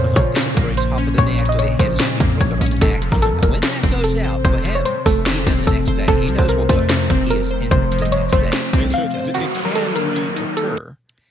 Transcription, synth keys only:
0, 0, Header, 1, 2, 480
1, 0, Start_track
1, 0, Tempo, 408163
1, 1389, Time_signature, 4, 2, 24, 8
1, 12677, End_track
2, 0, Start_track
2, 0, Title_t, "Synth keys"
2, 0, Program_c, 0, 88
2, 0, Control_c, 0, 64, 127
2, 0, Note_on_c, 0, 46, 84
2, 0, Note_on_c, 0, 49, 75
2, 187, Note_on_c, 0, 53, 84
2, 415, Note_off_c, 0, 46, 0
2, 429, Note_on_c, 0, 46, 93
2, 672, Note_on_c, 0, 58, 90
2, 909, Note_off_c, 0, 49, 0
2, 1149, Note_on_c, 0, 61, 95
2, 1378, Note_off_c, 0, 46, 0
2, 1388, Note_off_c, 0, 53, 0
2, 1392, Note_on_c, 0, 46, 96
2, 1626, Note_on_c, 0, 49, 82
2, 1858, Note_off_c, 0, 46, 0
2, 1871, Note_off_c, 0, 58, 0
2, 1872, Note_on_c, 0, 46, 83
2, 2112, Note_on_c, 0, 53, 89
2, 2337, Note_off_c, 0, 46, 0
2, 2349, Note_off_c, 0, 61, 0
2, 2351, Note_on_c, 0, 46, 93
2, 2594, Note_on_c, 0, 58, 81
2, 2828, Note_off_c, 0, 49, 0
2, 3068, Note_on_c, 0, 61, 88
2, 3304, Note_on_c, 0, 48, 101
2, 3309, Note_off_c, 0, 61, 0
2, 3310, Note_off_c, 0, 46, 0
2, 3310, Note_off_c, 0, 53, 0
2, 3312, Note_off_c, 0, 58, 0
2, 3325, Control_c, 0, 64, 0
2, 3549, Note_on_c, 0, 53, 84
2, 3550, Control_c, 0, 64, 127
2, 3773, Note_off_c, 0, 48, 0
2, 3787, Note_on_c, 0, 48, 84
2, 4253, Note_off_c, 0, 48, 0
2, 4268, Note_on_c, 0, 48, 91
2, 4508, Note_on_c, 0, 60, 88
2, 4749, Note_off_c, 0, 53, 0
2, 4985, Note_on_c, 0, 72, 97
2, 5211, Note_off_c, 0, 48, 0
2, 5226, Note_on_c, 0, 48, 93
2, 5469, Note_on_c, 0, 53, 86
2, 5697, Note_off_c, 0, 48, 0
2, 5708, Note_off_c, 0, 60, 0
2, 5711, Note_on_c, 0, 48, 88
2, 5950, Note_on_c, 0, 57, 82
2, 6178, Note_off_c, 0, 48, 0
2, 6187, Note_off_c, 0, 72, 0
2, 6192, Note_on_c, 0, 48, 98
2, 6425, Note_on_c, 0, 60, 93
2, 6669, Note_off_c, 0, 53, 0
2, 6912, Note_on_c, 0, 72, 97
2, 7137, Note_off_c, 0, 48, 0
2, 7150, Note_off_c, 0, 57, 0
2, 7151, Note_on_c, 0, 48, 102
2, 7394, Note_on_c, 0, 53, 79
2, 7611, Note_off_c, 0, 48, 0
2, 7625, Note_on_c, 0, 48, 82
2, 7627, Note_off_c, 0, 60, 0
2, 7873, Note_on_c, 0, 57, 96
2, 8101, Note_off_c, 0, 48, 0
2, 8111, Note_off_c, 0, 72, 0
2, 8115, Note_on_c, 0, 48, 99
2, 8350, Note_on_c, 0, 60, 90
2, 8592, Note_off_c, 0, 53, 0
2, 8828, Note_on_c, 0, 72, 92
2, 9056, Note_off_c, 0, 48, 0
2, 9070, Note_on_c, 0, 48, 96
2, 9071, Note_off_c, 0, 57, 0
2, 9312, Note_on_c, 0, 53, 91
2, 9538, Note_off_c, 0, 48, 0
2, 9549, Note_off_c, 0, 60, 0
2, 9552, Note_on_c, 0, 48, 85
2, 9791, Note_on_c, 0, 57, 92
2, 10014, Note_off_c, 0, 48, 0
2, 10028, Note_off_c, 0, 72, 0
2, 10028, Note_on_c, 0, 48, 91
2, 10270, Note_on_c, 0, 60, 97
2, 10511, Note_off_c, 0, 53, 0
2, 10747, Note_on_c, 0, 72, 93
2, 10984, Note_on_c, 0, 51, 89
2, 10988, Note_off_c, 0, 72, 0
2, 10989, Note_off_c, 0, 48, 0
2, 10989, Note_off_c, 0, 60, 0
2, 10990, Note_off_c, 0, 57, 0
2, 11007, Control_c, 0, 64, 0
2, 11230, Control_c, 0, 64, 127
2, 11231, Note_on_c, 0, 54, 77
2, 11455, Note_off_c, 0, 51, 0
2, 11469, Note_on_c, 0, 51, 77
2, 11703, Note_on_c, 0, 58, 74
2, 11941, Note_off_c, 0, 51, 0
2, 11955, Note_on_c, 0, 51, 89
2, 12187, Note_on_c, 0, 63, 79
2, 12430, Note_off_c, 0, 54, 0
2, 12677, Note_off_c, 0, 51, 0
2, 12677, Note_off_c, 0, 58, 0
2, 12677, Note_off_c, 0, 63, 0
2, 12677, End_track
0, 0, End_of_file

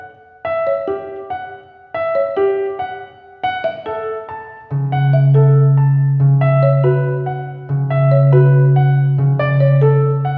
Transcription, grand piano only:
0, 0, Header, 1, 2, 480
1, 0, Start_track
1, 0, Key_signature, 2, "minor"
1, 0, Tempo, 425532
1, 511, Time_signature, 7, 3, 24, 8
1, 11698, End_track
2, 0, Start_track
2, 0, Title_t, "Grand piano"
2, 0, Program_c, 0, 0
2, 505, Note_on_c, 0, 76, 69
2, 821, Note_off_c, 0, 76, 0
2, 987, Note_on_c, 0, 67, 51
2, 1302, Note_off_c, 0, 67, 0
2, 1469, Note_on_c, 0, 78, 59
2, 1782, Note_off_c, 0, 78, 0
2, 2193, Note_on_c, 0, 76, 73
2, 2504, Note_off_c, 0, 76, 0
2, 2670, Note_on_c, 0, 67, 59
2, 2982, Note_off_c, 0, 67, 0
2, 3148, Note_on_c, 0, 78, 61
2, 3462, Note_off_c, 0, 78, 0
2, 3875, Note_on_c, 0, 78, 80
2, 4184, Note_off_c, 0, 78, 0
2, 4351, Note_on_c, 0, 69, 60
2, 4663, Note_off_c, 0, 69, 0
2, 4835, Note_on_c, 0, 81, 58
2, 5144, Note_off_c, 0, 81, 0
2, 5553, Note_on_c, 0, 78, 68
2, 5864, Note_off_c, 0, 78, 0
2, 6037, Note_on_c, 0, 69, 50
2, 6345, Note_off_c, 0, 69, 0
2, 6513, Note_on_c, 0, 81, 54
2, 6824, Note_off_c, 0, 81, 0
2, 7232, Note_on_c, 0, 76, 73
2, 7543, Note_off_c, 0, 76, 0
2, 7714, Note_on_c, 0, 71, 55
2, 8024, Note_off_c, 0, 71, 0
2, 8192, Note_on_c, 0, 78, 54
2, 8503, Note_off_c, 0, 78, 0
2, 8916, Note_on_c, 0, 76, 70
2, 9225, Note_off_c, 0, 76, 0
2, 9390, Note_on_c, 0, 71, 56
2, 9703, Note_off_c, 0, 71, 0
2, 9883, Note_on_c, 0, 78, 60
2, 10187, Note_off_c, 0, 78, 0
2, 10597, Note_on_c, 0, 74, 80
2, 10905, Note_off_c, 0, 74, 0
2, 11082, Note_on_c, 0, 69, 61
2, 11387, Note_off_c, 0, 69, 0
2, 11560, Note_on_c, 0, 78, 58
2, 11698, Note_off_c, 0, 78, 0
2, 11698, End_track
0, 0, End_of_file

